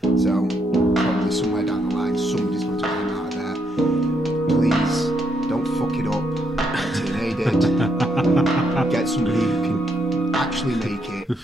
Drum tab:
HH |xxxxxxxxxxxxxxxx|xxxxxxxxxxxxxxxx|xxxxxxxxxxxxxxxx|
CP |----x-------x---|----x-------x---|----x-------x---|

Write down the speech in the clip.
so probably somewhere down the line somebody's going to climb out of there. Please don't fuck it up like TNA did. Get somebody who can actually make it